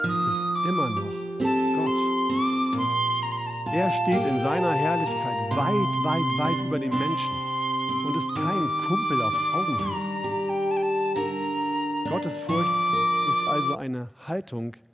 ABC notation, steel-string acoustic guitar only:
X:1
M:6/8
L:1/8
Q:3/8=44
K:Eblyd
V:1 name="Steel-string acoustic guitar"
F,2 G [CGA]2 C | B,,2 F [B,FG]2 B, | C,2 D [CDG]2 C | [E,G]2 D G, G2 |
[D,B]2 D F, B2 |]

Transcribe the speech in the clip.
ist immer noch Gott. Er steht in seiner Herrlichkeit weit, weit, weit über den Menschen und ist kein Kumpel auf Augenhöhe. Gottes Furcht ist also eine Haltung